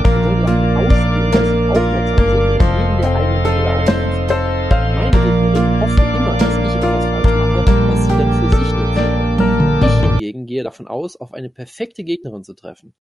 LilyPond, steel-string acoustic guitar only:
\new Staff \with { instrumentName = "Steel-string acoustic guitar" } { \time 6/8 \key bes \major \tempo 4. = 47 <f bes'>8 bes8 d'8 bes8 bes'8 d'8 | <f a'>8 c'8 ees'8 c'8 a'8 ees'8 | <f bes'>8 bes8 d'8 bes8 bes'8 d'8 | <g a'>8 bes8 d'8 bes8 a'8 d'8 | }